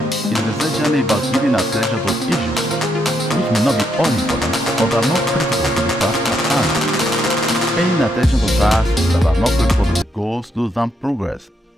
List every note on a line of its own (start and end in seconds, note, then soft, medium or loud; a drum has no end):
0.00 0.34 D#3 medium
0.00 0.34 G#3 medium
0.00 0.06 A#3 medium
0.00 0.34 G4 medium
0.00 0.32 C5 loud
0.00 0.34 C5 medium
0.00 0.36 C5 loud
0.12 open hi-hat medium
0.25 0.30 G#3 medium
0.36 0.71 A#2 medium
0.36 2.31 C#3 medium
0.36 0.43 A#3 medium
0.36 0.71 A#3 medium
0.36 2.31 A#3 medium
0.36 0.71 C#4 medium
0.36 0.71 F4 medium
0.36 6.23 F4 medium
0.36 0.71 C#5 medium
0.36 2.31 C#5 medium
0.36 0.71 F5 medium
0.36 clap medium
0.36 tambourine soft
0.36 riser medium
0.61 0.70 A#4 medium
0.61 clap medium
0.61 open hi-hat loud
0.61 tambourine medium
0.74 0.81 A#2 medium
0.74 0.81 A#3 medium
0.74 0.81 C#4 medium
0.74 0.81 F4 medium
0.74 0.83 A#4 medium
0.74 0.81 C#5 medium
0.74 0.81 F5 medium
0.74 tambourine soft
0.85 1.08 A#4 loud
0.85 1.08 A#4 medium
0.85 clap medium
0.85 tambourine soft
0.98 1.04 F4 medium
1.10 1.18 A#2 medium
1.10 1.18 A#3 medium
1.10 1.17 A#3 medium
1.10 1.18 C#4 medium
1.10 1.18 F4 medium
1.10 1.33 C5 loud
1.10 1.36 C5 loud
1.10 1.18 C#5 medium
1.10 1.18 G5 medium
1.10 clap medium
1.10 open hi-hat medium
1.10 tambourine medium
1.23 1.32 C4 medium
1.23 tambourine soft
1.35 1.69 A#2 medium
1.35 1.69 A#3 medium
1.35 1.41 A#3 medium
1.35 1.69 C#4 medium
1.35 1.69 F4 medium
1.35 2.29 C#5 loud
1.35 2.33 C#5 loud
1.35 1.69 C#5 medium
1.35 1.69 F5 medium
1.35 clap medium
1.35 tambourine soft
1.59 1.69 A#4 medium
1.59 clap medium
1.59 open hi-hat loud
1.59 tambourine medium
1.72 1.79 A#2 medium
1.72 1.79 A#3 medium
1.72 1.79 C#4 medium
1.72 1.79 F4 medium
1.72 1.81 A#4 medium
1.72 1.79 C#5 medium
1.72 1.79 F5 loud
1.72 tambourine soft
1.84 clap medium
1.84 tambourine soft
1.97 2.03 F4 medium
2.08 2.16 A#2 medium
2.08 2.16 A#3 medium
2.08 2.15 A#3 medium
2.08 2.16 C#4 medium
2.08 2.16 F4 medium
2.08 2.16 C#5 medium
2.08 2.16 G5 medium
2.08 clap medium
2.08 open hi-hat medium
2.08 tambourine medium
2.21 2.30 C4 medium
2.21 tambourine soft
2.33 2.67 A#2 medium
2.33 4.28 D#3 medium
2.33 4.28 G#3 medium
2.33 2.39 A#3 medium
2.33 2.67 A#3 medium
2.33 2.67 C4 medium
2.33 2.67 F4 medium
2.33 4.28 C5 medium
2.33 2.67 C5 medium
2.33 2.67 F5 medium
2.33 clap medium
2.33 tambourine soft
2.58 2.67 A#4 medium
2.58 clap medium
2.58 open hi-hat loud
2.58 tambourine medium
2.70 2.78 A#2 medium
2.70 2.78 A#3 medium
2.70 2.78 C4 medium
2.70 2.78 F4 medium
2.70 2.79 A#4 medium
2.70 2.78 C5 medium
2.70 2.78 F5 loud
2.70 tambourine soft
2.82 3.05 G#4 loud
2.82 3.09 G#4 medium
2.82 clap medium
2.82 tambourine soft
2.95 3.01 F4 loud
3.07 3.15 A#2 medium
3.07 3.13 A#3 medium
3.07 3.15 A#3 medium
3.07 3.15 C4 medium
3.07 3.15 F4 medium
3.07 3.15 C5 medium
3.07 3.33 C5 loud
3.07 3.30 C5 loud
3.07 3.15 G5 medium
3.07 clap medium
3.07 open hi-hat medium
3.07 tambourine medium
3.20 3.28 C4 medium
3.20 tambourine soft
3.31 3.66 A#2 medium
3.31 3.38 A#3 medium
3.31 3.66 A#3 medium
3.31 3.66 C4 medium
3.31 3.66 F4 medium
3.31 3.66 C5 medium
3.31 4.30 D#5 loud
3.31 4.26 D#5 loud
3.31 3.66 F5 medium
3.31 clap medium
3.31 tambourine soft
3.56 3.66 A#4 medium
3.56 clap medium
3.56 open hi-hat loud
3.56 tambourine medium
3.69 3.76 A#2 medium
3.69 3.76 A#3 medium
3.69 3.76 C4 medium
3.69 3.76 F4 medium
3.69 3.78 A#4 medium
3.69 3.76 C5 medium
3.69 3.76 F5 loud
3.69 tambourine soft
3.81 clap medium
3.81 tambourine soft
3.93 3.99 F4 loud
4.05 4.13 A#2 medium
4.05 4.12 A#3 medium
4.05 4.13 A#3 medium
4.05 4.13 C4 medium
4.05 4.13 F4 medium
4.05 4.13 C5 medium
4.05 4.13 G5 medium
4.05 clap medium
4.05 open hi-hat medium
4.05 tambourine medium
4.18 4.27 C4 medium
4.18 tambourine soft
4.30 4.64 A#2 medium
4.30 6.25 C#3 medium
4.30 6.25 A#3 medium
4.30 4.64 A#3 medium
4.30 4.36 A#3 medium
4.30 4.64 C#4 medium
4.30 4.64 F4 medium
4.30 4.64 C#5 medium
4.30 6.25 C#5 medium
4.30 4.64 F5 medium
4.30 clap medium
4.30 tambourine soft
4.43 clap medium
4.54 4.64 A#4 medium
4.54 clap medium
4.54 open hi-hat loud
4.54 tambourine medium
4.67 4.74 A#2 loud
4.67 4.74 A#3 medium
4.67 4.74 C#4 medium
4.67 4.74 F4 medium
4.67 4.76 A#4 medium
4.67 4.74 C#5 medium
4.67 4.74 F5 loud
4.67 clap medium
4.67 tambourine soft
4.79 5.13 A#2 medium
4.79 5.13 A#3 medium
4.79 4.85 A#3 medium
4.79 5.13 C#4 medium
4.79 5.13 F4 medium
4.79 5.02 A#4 loud
4.79 5.05 A#4 medium
4.79 5.13 C#5 medium
4.79 5.13 F5 medium
4.79 clap medium
4.79 tambourine soft
4.92 clap medium
5.03 5.13 A#4 medium
5.03 5.26 C5 loud
5.03 5.29 C5 loud
5.03 clap loud
5.03 open hi-hat medium
5.03 tambourine medium
5.16 5.23 A#2 loud
5.16 5.23 A#3 medium
5.16 5.23 C#4 medium
5.16 5.23 F4 medium
5.16 5.25 A#4 medium
5.16 5.23 C#5 medium
5.16 5.23 F5 loud
5.16 clap medium
5.16 tambourine soft
5.28 5.63 A#2 medium
5.28 5.63 A#3 medium
5.28 5.35 A#3 medium
5.28 5.63 C#4 medium
5.28 5.63 F4 medium
5.28 6.22 C#5 loud
5.28 6.26 C#5 loud
5.28 5.63 C#5 medium
5.28 5.63 F5 medium
5.28 clap loud
5.28 tambourine soft
5.41 clap medium
5.53 5.62 A#4 medium
5.53 clap loud
5.53 open hi-hat loud
5.53 tambourine medium
5.66 5.73 A#2 loud
5.66 5.73 A#3 medium
5.66 5.73 C#4 medium
5.66 5.73 F4 medium
5.66 5.74 A#4 medium
5.66 5.73 C#5 medium
5.66 5.73 F5 loud
5.66 clap medium
5.66 tambourine soft
5.77 6.12 A#2 medium
5.77 6.12 A#3 medium
5.77 5.84 A#3 medium
5.77 6.12 C#4 medium
5.77 6.12 F4 medium
5.77 6.12 C#5 medium
5.77 6.12 F5 medium
5.77 clap loud
5.77 tambourine soft
5.90 clap medium
6.02 6.12 A#4 medium
6.02 clap loud
6.02 open hi-hat medium
6.02 tambourine medium
6.15 6.22 A#2 loud
6.15 6.22 A#3 medium
6.15 6.22 C#4 medium
6.15 6.22 F4 medium
6.15 6.24 A#4 medium
6.15 6.22 C#5 medium
6.15 6.22 F5 loud
6.15 clap medium
6.15 tambourine soft
6.26 6.49 A#2 medium
6.26 7.73 D#3 medium
6.26 7.73 G#3 medium
6.26 6.49 A#3 medium
6.26 6.33 A#3 medium
6.26 6.49 C4 medium
6.26 6.49 F4 medium
6.26 7.73 G4 medium
6.26 6.49 C5 medium
6.26 7.73 C5 medium
6.26 6.49 F5 medium
6.26 clap loud
6.26 tambourine soft
6.33 clap medium
6.39 clap medium
6.45 clap medium
6.51 6.74 A#2 medium
6.51 6.74 A#3 medium
6.51 6.58 A#3 medium
6.51 6.74 C4 medium
6.51 6.74 F4 medium
6.51 6.74 C5 medium
6.51 6.74 F5 medium
6.51 clap loud
6.51 open hi-hat loud
6.51 tambourine medium
6.58 clap medium
6.64 clap medium
6.64 tambourine soft
6.70 clap medium
6.76 6.98 A#2 medium
6.76 6.98 A#3 medium
6.76 6.82 A#3 medium
6.76 6.98 C4 medium
6.76 6.98 F4 medium
6.76 6.99 G4 medium
6.76 7.02 G4 medium
6.76 6.98 C5 medium
6.76 6.98 F5 loud
6.76 clap loud
6.76 tambourine soft
6.82 clap medium
6.89 clap medium
6.94 clap medium
7.00 7.23 A#2 medium
7.00 7.07 A#3 medium
7.00 7.23 A#3 medium
7.00 7.23 C4 medium
7.00 7.23 F4 medium
7.00 7.23 A#4 loud
7.00 7.26 A#4 loud
7.00 7.23 C5 medium
7.00 7.23 F5 medium
7.00 clap loud
7.00 open hi-hat medium
7.00 tambourine medium
7.07 clap medium
7.13 clap medium
7.13 tambourine soft
7.19 clap medium
7.25 7.48 A#2 medium
7.25 7.31 A#3 medium
7.25 7.48 A#3 medium
7.25 7.48 C4 medium
7.25 7.48 F4 medium
7.25 7.71 C5 loud
7.25 7.48 C5 medium
7.25 7.74 C5 loud
7.25 7.48 F5 medium
7.25 clap loud
7.25 tambourine soft
7.31 clap loud
7.38 clap medium
7.44 clap medium
7.49 7.72 A#2 medium
7.49 7.56 A#3 medium
7.49 7.72 A#3 medium
7.49 7.72 C4 medium
7.49 7.72 F4 medium
7.49 7.72 C5 medium
7.49 7.72 F5 medium
7.49 clap loud
7.49 open hi-hat loud
7.49 tambourine medium
7.56 clap loud
7.62 clap loud
7.62 tambourine medium
7.68 clap loud
7.74 7.97 A#2 medium
7.74 7.97 A#3 medium
7.74 7.97 C4 medium
7.74 7.97 F4 medium
7.74 7.97 C5 medium
7.74 7.97 F5 medium
7.99 8.21 A#2 medium
7.99 8.21 A#3 medium
7.99 8.21 C4 medium
7.99 8.21 F4 medium
7.99 8.21 C5 medium
7.99 8.21 F5 loud
8.23 8.57 A#1 loud
8.23 10.02 C#3 medium
8.23 10.02 F3 medium
8.23 8.30 A#3 medium
8.23 10.02 A#3 medium
8.23 10.02 F4 medium
8.23 kick loud
8.23 crash loud
8.23 tambourine soft
8.23 impact medium
8.36 tambourine soft
8.48 8.57 A#4 medium
8.48 8.71 C5 medium
8.48 8.72 C5 medium
8.48 open hi-hat loud
8.48 tambourine medium
8.61 8.94 A#1 medium
8.61 8.68 A#2 medium
8.61 8.68 A#3 medium
8.61 8.68 C#4 medium
8.61 8.68 F4 medium
8.61 8.69 A#4 medium
8.61 8.68 C#5 medium
8.61 8.68 F5 loud
8.61 tambourine soft
8.72 8.95 A#4 medium
8.72 kick loud
8.72 clap loud
8.72 tambourine soft
8.85 8.91 F4 loud
8.85 tambourine soft
8.97 9.31 F2 loud
8.97 9.05 A#2 medium
8.97 9.03 A#3 medium
8.97 9.05 A#3 medium
8.97 9.05 C#4 medium
8.97 9.05 F4 medium
8.97 9.20 G#4 medium
8.97 9.23 G#4 medium
8.97 9.05 C#5 medium
8.97 9.05 G5 medium
8.97 open hi-hat medium
8.97 tambourine medium
9.10 9.19 C4 medium
9.10 tambourine soft
9.21 9.28 C#4 medium
9.21 9.48 A#4 loud
9.21 9.45 A#4 loud
9.21 kick loud
9.21 tambourine soft
9.34 9.46 A#2 medium
9.34 9.40 A#3 medium
9.34 9.46 A#3 medium
9.34 9.46 C#4 medium
9.34 9.46 F4 medium
9.34 9.46 C#5 medium
9.34 9.46 F5 medium
9.34 tambourine soft
9.46 9.80 A#1 medium
9.46 9.56 A#4 medium
9.46 9.92 C#5 loud
9.46 9.97 C#5 loud
9.46 open hi-hat loud
9.46 tambourine medium
9.59 9.68 A#3 medium
9.59 tambourine soft
9.71 10.02 A#2 medium
9.71 9.77 A#3 loud
9.71 10.02 A#3 medium
9.71 10.02 C#4 medium
9.71 10.02 F4 medium
9.71 10.02 C#5 medium
9.71 10.02 F5 loud
9.71 kick loud
9.71 clap loud
9.71 tambourine soft
9.84 10.02 F2 loud
9.84 9.89 F4 loud
9.84 tambourine soft
9.95 10.02 F5 loud
9.95 open hi-hat medium
9.95 tambourine medium